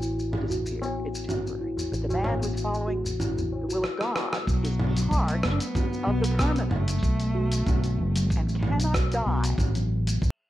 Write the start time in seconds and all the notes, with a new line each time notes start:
Already playing: A1
0.01 E4, shaker
0.19 shaker
0.33 mid tom
0.49 F#4, tabla ge, shaker
0.66 shaker
0.82 B3, tabla na, shaker
1.15 shaker
1.29 F#4, mid tom, shaker
1.47 shaker
1.61 E4, tabla tin
1.77 tabla na, tabla ge, shaker
1.92 A1, shaker
2.09 F#4, tabla na, tabla ge, shaker
2.24 mid tom, tabla na, tabla tin
2.41 B3, shaker
2.57 shaker
2.74 shaker
2.88 F#4
3.04 tabla ge, shaker
3.20 E4, mid tom, shaker
3.37 tabla ge, shaker
3.53 tabla tin
3.69 F#4, shaker
3.84 cross-stick
4.01 cross-stick
4.16 cross-stick
4.33 cross-stick
4.47 B1 F#3 B3, kick, shaker
4.65 closed hi-hat, shaker
4.79 mid tom
4.96 F#3, closed hi-hat, shaker
5.11 B1 A3, kick, shaker
5.28 A3, closed hi-hat, shaker
5.43 F#1 B3, cross-stick
5.51 D4
5.59 B3, closed hi-hat, shaker
5.75 F#4, kick, mid tom, shaker
5.93 shaker
6.07 B1 B3
6.24 closed hi-hat, shaker
6.39 kick, cross-stick, shaker
6.56 F#3, closed hi-hat, shaker
6.71 F#1 A3, mid tom
6.88 A3, closed hi-hat, shaker
7.03 B1, kick, shaker
7.20 closed hi-hat, shaker
7.35 F#4
7.52 closed hi-hat, shaker
7.67 B1 B3, kick, mid tom, shaker
7.84 closed hi-hat, shaker
7.99 F#1
8.16 F#3, closed hi-hat, shaker
8.30 A1, kick, shaker
8.48 A3, shaker
8.63 mid tom
8.79 B1, closed hi-hat, shaker
8.94 F#4, kick, cross-stick, shaker
9.12 closed hi-hat, shaker
9.26 B1 B3
9.44 closed hi-hat, shaker
9.58 A1, kick, mid tom, shaker
9.75 F#3, closed hi-hat, shaker
10.07 A3, closed hi-hat, shaker
10.22 A1, kick, shaker